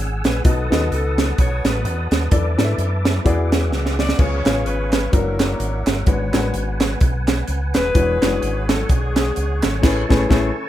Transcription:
Already playing: tonewheel organ G#4 F#5 G#5 E6
0.00 fingered electric bass G#1
0.24 fingered electric bass A#1, saxophone section B4, snare, closed hi-hat
0.44 fingered electric bass B1, upright piano B2 B3 D#4 F#4 A4 D#5, saxophone section D#4 F#4 A4, tonewheel organ B4 A5 D#6, kick, closed hi-hat
0.70 fingered electric bass D#2, upright piano B3 D#4 F#4 A4 D#5, snare, closed hi-hat
0.91 fingered electric bass C#2, saxophone section D#4 F#4 A4, closed hi-hat
1.18 snare, closed hi-hat
1.38 fingered electric bass B1, saxophone section F#4 A4 C#5, kick, closed hi-hat
1.64 fingered electric bass A1, saxophone section D#4 F#4 B4, snare, closed hi-hat
1.85 fingered electric bass E2, closed hi-hat
2.11 fingered electric bass D#2, saxophone section D4 B4, snare, closed hi-hat
2.31 fingered electric bass E2, upright piano E3 B3 D4 E4 A4 D5, tonewheel organ B4 E5 D6, kick, closed hi-hat
2.57 fingered electric bass G#2, upright piano B3 D4 E4 A4 D5, snare, closed hi-hat
2.64 upright piano E5
2.78 fingered electric bass F#2, closed hi-hat
3.05 snare, closed hi-hat
3.24 fingered electric bass E2, upright piano E3 B3 E4 F#4 G#4 D5, tonewheel organ G#4 E5 F#5, kick, closed hi-hat
3.52 snare, closed hi-hat
3.72 fingered electric bass C#2, snare
3.86 snare
3.99 saxophone section D5, snare
4.09 snare
4.18 fingered electric bass C#2, upright piano C#3 B3 C#4 F4 G#4 C#5, saxophone section F4 G#4 C#5, tonewheel organ B4 F5 G#5 C#6, kick, crash
4.45 fingered electric bass A1, upright piano B3 C#4 F4 G#4 C#5, snare, clap, closed hi-hat
4.66 fingered electric bass G#1, saxophone section F4 G#4 B4, closed hi-hat
4.93 snare, clap, closed hi-hat
5.11 fingered electric bass F#1, upright piano G#3 D4 E4 F#4 A#4, saxophone section E4 A#4 C#5, tonewheel organ A#4 E5 F#5, kick, closed hi-hat
5.17 upright piano A#3
5.40 saxophone section A#4 D5, snare, clap, closed hi-hat
5.60 fingered electric bass G#1, closed hi-hat
5.86 fingered electric bass G1, saxophone section F#4 C#5, snare, clap, closed hi-hat
6.06 fingered electric bass G#1, upright piano G#2 G#3 B3 D4 F#4 B4, tonewheel organ B4 G#5, kick, closed hi-hat
6.32 fingered electric bass A1, upright piano G#3 B3 D4 F#4 A#4, snare, clap, closed hi-hat
6.40 upright piano B4
6.54 fingered electric bass G#1, closed hi-hat
6.81 snare, clap, closed hi-hat
7.01 fingered electric bass B1, kick, closed hi-hat
7.28 snare, clap, closed hi-hat
7.48 fingered electric bass C#2, closed hi-hat
7.74 fingered electric bass D#1, saxophone section D4 G#4 B4, snare, clap, closed hi-hat
7.94 fingered electric bass E1, upright piano E3 G#3 D4 E4 F#4 C#5, tonewheel organ C#5, kick, closed hi-hat
8.22 fingered electric bass F#1, upright piano G#3 D4 E4 F#4 C#5, snare, clap, closed hi-hat
8.42 fingered electric bass G#1, closed hi-hat
8.69 saxophone section A4, snare, clap, closed hi-hat
8.89 fingered electric bass B1, saxophone section B3 D4 G#4, kick, closed hi-hat
9.16 snare, clap, closed hi-hat
9.36 fingered electric bass C#2, closed hi-hat
9.62 fingered electric bass G#1, saxophone section C#4 E4 A4, snare, clap, closed hi-hat
9.82 fingered electric bass A1, upright piano A2 A3 C#4 E4 G#4 B4, tonewheel organ B4 A5 C#6, kick, snare, crash
10.09 fingered electric bass A1, upright piano A3 C#4 E4 G#4 B4, kick, snare
10.29 fingered electric bass A1, upright piano A3 C#4 E4 G#4 B4, kick, snare

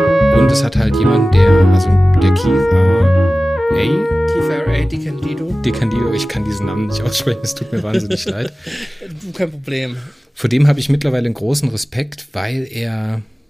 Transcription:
Already playing: clean electric guitar D#4, flugelhorn C#5
0.06 fingered electric bass E3, muted clean electric guitar stroke
0.19 fingered electric bass C#2, muted clean electric guitar stroke
0.32 fingered electric bass C#2, clean electric guitar E4 G#4 B4
0.47 fingered electric bass C#3, muted clean electric guitar stroke
0.62 muted clean electric guitar stroke
0.75 fingered electric bass C#2, muted clean electric guitar stroke
0.90 clean electric guitar E4 G#4 B4
1.03 fingered electric bass C#3, clean electric guitar E4 G#4 B4, flugelhorn F#4
1.18 muted clean electric guitar stroke
1.31 fingered electric bass F#1, flugelhorn A#4, muted clean electric guitar stroke
1.46 fingered electric bass F#1, clean electric guitar C#4 E4 A#4
1.60 fingered electric bass F#2, clean electric guitar C#4 E4 A#4
1.64 flugelhorn F#4
1.76 muted clean electric guitar stroke
1.87 fingered electric bass F#1
2.03 muted clean electric guitar stroke
2.15 fingered electric bass F#2, clean electric guitar C#4 E4 A#4
2.19 flugelhorn G#4
2.31 muted clean electric guitar stroke
2.39 flugelhorn B4
2.43 fingered electric bass C#2, clean electric guitar C#4 E4 A#4, flugelhorn A#4
2.59 muted clean electric guitar stroke
2.71 fingered electric bass F#2, muted clean electric guitar stroke
2.86 clean electric guitar C#4 E4 A#4
2.99 fingered electric bass F#2, flugelhorn C#5, muted clean electric guitar stroke
3.15 clean electric guitar C#4 E4 C#5
3.28 fingered electric bass D#2, muted clean electric guitar stroke
3.42 muted clean electric guitar stroke
3.55 flugelhorn A#4, muted clean electric guitar stroke
3.69 fingered electric bass D#2, clean electric guitar C#4 F#4 A#4
3.82 fingered electric bass D#3, clean electric guitar C#4 F#4 A#4, flugelhorn A#4
4.11 fingered electric bass D#2
4.25 muted clean electric guitar stroke
4.38 fingered electric bass D#3, clean electric guitar C#4 F#4 A#4
4.53 muted clean electric guitar stroke
4.66 fingered electric bass A#1, clean electric guitar C#4 F#4 A#4
4.81 muted clean electric guitar stroke
4.94 fingered electric bass D#3, muted clean electric guitar stroke
5.08 clean electric guitar C#4 F#4 A#4
5.22 fingered electric bass D#3, clean electric guitar C#4 F#4 A#4
5.38 muted clean electric guitar stroke
5.50 fingered electric bass C#2, flugelhorn G#4, muted clean electric guitar stroke
5.65 clean electric guitar E4 G#4 B4
5.73 flugelhorn C#5
5.79 flugelhorn B4
5.92 fingered electric bass C#2, clean electric guitar E4 G#4 B4
6.06 fingered electric bass C#3, clean electric guitar E4 G#4 B4, flugelhorn G#4
6.21 muted clean electric guitar stroke
6.35 fingered electric bass C#2, flugelhorn B4
6.49 muted clean electric guitar stroke
6.61 fingered electric bass C#3, clean electric guitar E4 G#4 B4
6.77 muted clean electric guitar stroke
6.89 fingered electric bass G#1, clean electric guitar E4 G#4 B4, flugelhorn C#5
7.05 muted clean electric guitar stroke
7.17 fingered electric bass C#3, muted clean electric guitar stroke
7.32 clean electric guitar E4 G#4 B4
7.46 fingered electric bass C#3, muted clean electric guitar stroke
7.61 clean electric guitar E4 G#4 C#5
7.74 fingered electric bass D#2, flugelhorn D#5, muted clean electric guitar stroke
7.90 muted clean electric guitar stroke
8.02 fingered electric bass E2, muted clean electric guitar stroke
8.17 fingered electric bass E2, clean electric guitar D#4 G#4 B4
8.29 fingered electric bass E3, clean electric guitar D#4 G#4 B4
8.45 muted clean electric guitar stroke
8.59 fingered electric bass E2
8.73 muted clean electric guitar stroke
8.85 fingered electric bass E3, clean electric guitar D#4 G#4 B4
9.01 muted clean electric guitar stroke
9.13 fingered electric bass B1, clean electric guitar D#4 G#4 B4
9.30 muted clean electric guitar stroke
9.41 fingered electric bass E3, muted clean electric guitar stroke
9.56 clean electric guitar D#4 G#4 B4
9.69 fingered electric bass E3, clean electric guitar D#4 G#4 B4
9.84 muted clean electric guitar stroke
9.98 fingered electric bass D#2
10.11 clean electric guitar D#4 G#4 B4

